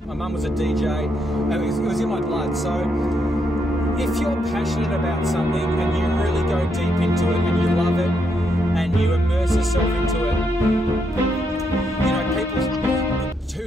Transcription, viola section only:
\new Staff \with { instrumentName = "Viola section" } { \time 4/4 \key d \phrygian \tempo 4 = 108 << { f'1~ | f'1 | ges'1 | f'2.~ f'8 r8 |
f'1 | ees'1 | } \\ { a1 | bes1~ | bes1 | a2.~ a8 r8 |
a8 r8 a8 a8 a8 a8 a8 a8 | c'8 r8 c'8 c'8 c'8 c'8 c'8 c'8 | } >> }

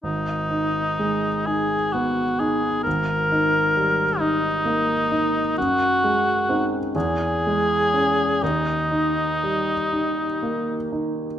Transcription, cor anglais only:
\new Staff \with { instrumentName = "Cor anglais" } { \time 6/8 \key gis \minor \tempo 4. = 42 dis'4. gis'8 fis'8 gis'8 | ais'4. dis'4. | fis'4 r8 gis'4. | dis'2~ dis'8 r8 | }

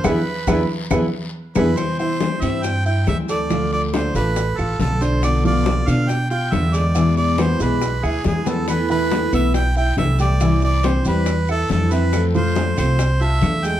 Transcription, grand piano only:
\new Staff \with { instrumentName = "Grand piano" } { \time 4/4 \key c \major \tempo 4 = 139 <e' gis' b'>8 r8 <e' gis' b'>8 r8 <e' gis' b'>8 r4 <e' gis' b'>8 | r8 <e e'>4 <c' c''>4 <e' e''>4 <a a'>8 | <f f'>4 <d' d''>8 <a a'>4 <f' f''>4 <d' d''>8~ | <d' d''>8 <f f'>4 <d' d''>4 <f' f''>4 <gis gis'>8 |
<e e'>4 <b b'>8 <gis gis'>4 <e' e''>4 <b b'>8~ | <b b'>8 <e e'>4 <b b'>4 <e' e''>4 <g g'>8 | <e e'>4 <c' c''>8 <g g'>4 <e' e''>4 <c' e''>8~ | <c' e''>8 <f f'>4 <c' c''>4 <f' a''>4 <gis gis'>8 | }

